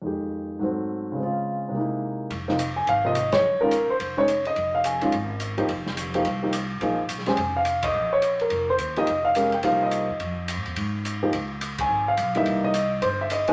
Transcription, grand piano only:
X:1
M:4/4
L:1/8
Q:"Swing" 1/4=213
K:Fm
V:1 name="Grand piano"
z8 | z8 | z3 a f e2 d- | d B2 c2 d2 e- |
e f a2 z4 | z8 | z3 a2 f2 e- | e d2 B2 c2 e- |
e f2 g f e3- | e3 z4 z | z3 a2 f2 =e- | =e ^d2 z c e d a |]
V:2 name="Grand piano"
[F,,E,A,G]4 [A,,_G,=A,C]4 | [D,A,CF]4 [C,^G,B,^D=E]4 | z [C,F,B,E] z3 [C,F,B,F] z2 | z [E,A,DF] z3 [E,A,DE] z2 |
z3 [E,A,DF] z3 [F,B,EG] | z3 [F,B,EG] z [F,B,EG] z2 | [F,B,EA] z2 [A,DGc] z4 | z6 z [F,B,EG] |
z2 [A,DGB] z [F,B,EG]3 z | z6 z [F,B,EG] | z6 z [=E,G,B,_E]- | [=E,G,B,_E]2 z4 z [C,F,B,^D] |]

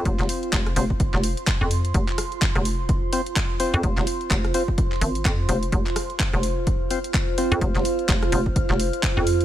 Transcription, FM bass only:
X:1
M:4/4
L:1/16
Q:"Swing 16ths" 1/4=127
K:Cphr
V:1 name="FM bass" clef=bass
F,,, F,,, z2 F,,,2 F,,,3 F,,,2 z2 F,,3 | F,,, z4 F,,,4 z6 F,, | F,,, F,,, z2 F,,,2 z4 A,,,2 F,,2 F,,,2 | F,,, z4 F,,,4 z6 F,, |
F,,, F,,, z2 F,,,2 F,,,3 F,,,2 z2 F,,3 |]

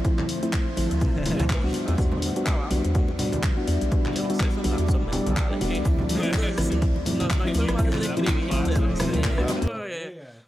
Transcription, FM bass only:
X:1
M:4/4
L:1/16
Q:"Swing 16ths" 1/4=124
K:Ddor
V:1 name="FM bass" clef=bass
z6 A,,, D,, z D,,, z D,, z C,, z E,, | E,,3 z3 B,,, E,,3 A,,3 E,,, E,, B,,, | z6 B,,, E,, z E,,, z B,,, z2 E,,, D,, | D,,3 z3 A,,, D,,3 G,,3 D,,, D,, A,,, |
z6 A,,, D,, z D,,, z D,, z C,, z E,, |]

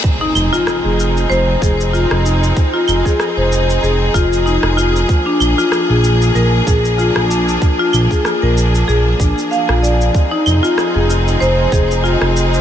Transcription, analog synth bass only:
X:1
M:4/4
L:1/16
Q:"Swing 16ths" 1/4=95
K:Fdor
V:1 name="Analog synth bass" clef=bass
z2 F,,, z2 F,,,3 F,,,2 F,,,3 F,,,3 | z2 F,,, z2 F,,,3 F,,,2 F,,,3 F,,,3 | z2 B,,, z2 B,,,3 B,,,2 B,,,3 B,,,3 | z2 B,,, z2 B,,,3 B,,,2 B,,, z2 B,,,3 |
z2 F,,, z2 F,,,3 F,,,2 F,,,3 F,,,3 |]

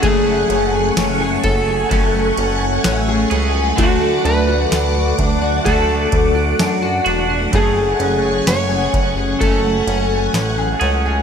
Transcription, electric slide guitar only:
X:1
M:4/4
L:1/8
Q:1/4=64
K:F#m
V:1 name="Electric slide guitar"
G2 z A4 z | F B2 z A3 z | G2 c2 A3 z |]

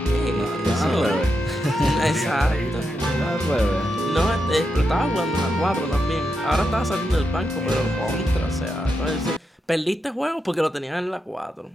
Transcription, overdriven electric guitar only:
X:1
M:4/4
L:1/8
Q:"Swing" 1/4=102
K:Bb
V:1 name="Overdriven electric guitar" clef=bass
[B,,F,]2 [B,,G,] [B,,G,] [B,,F,]2 [B,,F,] [B,,F,] | [B,,F,]2 [B,,G,] [B,,G,] [B,,F,]2 [B,,F,] [B,,F,] | [B,,F,]2 [B,,G,] [B,,G,] [B,,F,]2 [B,,F,] [B,,F,] | [F,,C,]2 [F,,D,] [F,,D,] [F,,C,]2 [F,,C,] [F,,C,] |]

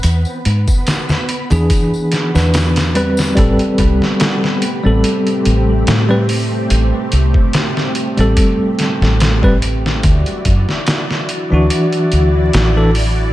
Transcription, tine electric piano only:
X:1
M:4/4
L:1/16
Q:"Swing 16ths" 1/4=72
K:Ephr
V:1 name="Tine electric piano"
z6 z [E,D^G]4 [E,DB]3 [=G,CB]2 | [K:Ador] [G,CA]6 z [G,CA]6 [G,CB] z2 | z6 z [G,CA]6 [G,CB] z2 | z6 z [E,DF]6 [E,DA] z2 |]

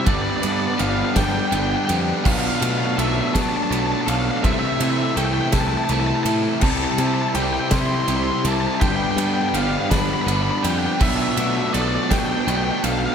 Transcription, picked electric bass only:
X:1
M:6/8
L:1/8
Q:3/8=55
K:Gmix
V:1 name="Picked electric bass" clef=bass
G,,, G,, G,,, G,,, G,,, F,, | B,,, B,, B,,, B,, B,,, B,,, | C,, C, C,, C,, C,, A,, | C,, C, C,, C, C,, C,, |
G,,, G,, G,,, G,,, G,,, F,, | B,,, B,, B,,, B,, B,,, B,,, |]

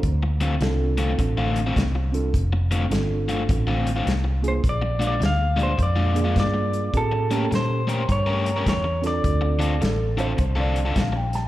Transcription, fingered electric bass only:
X:1
M:4/4
L:1/8
Q:"Swing" 1/4=104
K:Dm
V:1 name="Fingered electric bass" clef=bass
D,,2 C,,2 A,,,2 C,,2 | F,,,2 G,,,2 A,,,2 C,,2 | B,,,2 D,,2 F,,2 G,,2 | A,,2 B,,2 G,,2 E,,2 |
D,,2 A,,,2 C,,2 B,,,2 |]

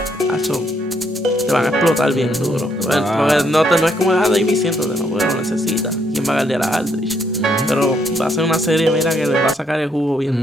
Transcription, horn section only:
X:1
M:4/4
L:1/16
Q:"Swing 16ths" 1/4=126
K:F#m
V:1 name="Horn section"
z12 z2 [A,CFGc] z | z12 z2 [A,CFGc] z | z8 z3 [A,CFGc] z4 | z12 z2 [A,CFGc] z |
z12 z2 [A,CFGc] z |]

